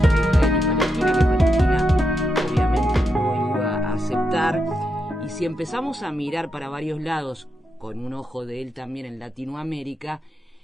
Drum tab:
HH |x-x-x-x--x--x-----x-----x-x-x-x-x-x-x-----x-x-x-|x-----x--x--x-----x-----x--x--x-----x-x-x-x--x--|------------------------------------------------|------------------------------------------------|
CP |------------------------x-----------------------|------------------------x-----------------x-----|------------------------------------------------|------------------------------------------------|
SD |------------------------o-----------------------|------------------------o-----------------o-----|------------------------------------------------|------------------------------------------------|
BD |o--------o--------------------------o-----o-----|o--------o--------------------o-----------o-----|------------------------------------------------|------------------------------------------------|

HH |------------------------------------------------|------------------------------------------------|
CP |------------------------------------------------|------------------------------------------------|
SD |------------------------------------------------|------------------------------------------------|
BD |------------------------------------------------|------------------------------------------------|